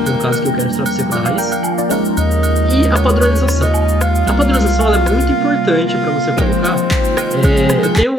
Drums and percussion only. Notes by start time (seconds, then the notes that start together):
0.06 high agogo, shaker
0.20 shaker
0.32 high agogo, shaker
0.46 shaker
0.60 shaker
0.73 shaker
0.86 high agogo, shaker
0.99 shaker
1.11 high agogo, shaker
1.26 shaker
1.38 shaker
1.52 high agogo, shaker
1.63 low woodblock, shaker
1.78 shaker
1.91 high agogo, shaker
2.05 shaker
2.17 high agogo, shaker
2.31 shaker
2.43 high agogo, shaker
2.56 shaker
2.70 shaker
2.83 shaker
2.96 cross-stick, high agogo, shaker
3.09 shaker
3.22 high agogo, shaker
3.36 shaker
3.48 cross-stick, shaker
3.62 high agogo, shaker
3.74 low woodblock, shaker
3.89 shaker
4.01 cross-stick, high agogo, shaker
4.15 shaker
4.27 high agogo, shaker
4.41 shaker
4.54 high agogo, shaker
4.67 shaker
4.80 low woodblock, shaker
4.94 shaker
5.06 cross-stick, high agogo, shaker
5.20 shaker
6.38 kick, high agogo, shaker
6.52 shaker
6.64 high agogo, shaker
6.77 shaker
6.91 kick, clap, shaker
7.05 shaker
7.17 cross-stick, high agogo, shaker
7.31 shaker
7.43 kick, high agogo, shaker
7.57 shaker
7.70 cross-stick, shaker
7.83 high agogo, shaker
7.95 kick, clap, low woodblock, shaker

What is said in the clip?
que no caso que eu quero extrato seco da raiz. E a padronização. A padronização é muito importante para você colocar. É, eu tenho